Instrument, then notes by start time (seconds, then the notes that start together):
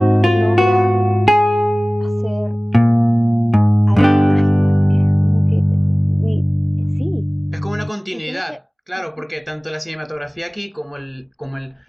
hollow-body jazz guitar
Already playing: G#2 C4 D#4 F#4
0.24 F4
0.58 F#4
1.28 G#4
2.75 A#2
3.54 G#2
3.96 G2 D3 B3
4.03 D4 G4